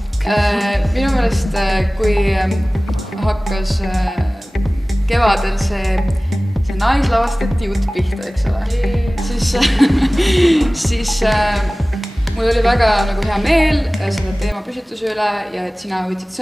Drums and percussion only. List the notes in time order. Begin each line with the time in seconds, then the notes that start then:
0.13 open hi-hat
0.27 low woodblock
0.37 kick
0.61 open hi-hat
0.85 kick
1.08 open hi-hat
1.32 kick
1.46 low conga
1.56 open hi-hat, low woodblock
1.70 open hi-hat
1.80 kick
2.04 open hi-hat
2.17 low woodblock
2.28 kick
2.41 open hi-hat
2.51 open hi-hat, low conga
2.75 kick
2.88 low conga
2.99 open hi-hat
3.23 kick
3.46 open hi-hat, low woodblock
3.70 kick
3.94 open hi-hat
4.08 low woodblock
4.18 kick
4.42 open hi-hat
4.66 kick
4.89 open hi-hat
5.13 kick
5.27 low conga
5.37 open hi-hat, low woodblock
5.61 kick
5.84 open hi-hat
5.98 low woodblock
6.08 kick
6.32 open hi-hat, low conga
6.56 kick
6.69 low conga
6.80 open hi-hat
7.04 kick
7.27 open hi-hat, low woodblock
7.51 kick
7.75 open hi-hat
7.88 low woodblock
7.99 kick
8.23 open hi-hat
8.46 kick
8.70 open hi-hat
8.94 kick
9.07 kick, low conga
9.18 open hi-hat, low woodblock
9.31 open hi-hat
9.42 kick
9.65 open hi-hat
9.79 low woodblock
9.89 kick
10.03 open hi-hat
10.13 open hi-hat, low conga
10.37 kick
10.50 low conga
10.61 open hi-hat
10.85 kick
11.08 open hi-hat, low woodblock
11.32 finger snap, kick
11.56 open hi-hat
11.69 low woodblock
11.80 kick
12.04 finger snap, open hi-hat
12.27 finger snap, kick
12.51 open hi-hat
12.75 kick
12.88 low conga
12.99 open hi-hat, low woodblock
13.23 finger snap, kick
13.46 open hi-hat
13.60 low woodblock
13.70 kick
13.94 finger snap, open hi-hat, low conga
14.18 finger snap, kick
14.31 low conga
14.42 open hi-hat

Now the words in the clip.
äh,. minu meelest äh,, kui äh, hakkas äh, kevadel see, see naislavastati jutt pihta, eks ole yeah., siis siis äh, mul oli väga nagu hea meel äh, selle teema püstituse üle ja et sina võtsid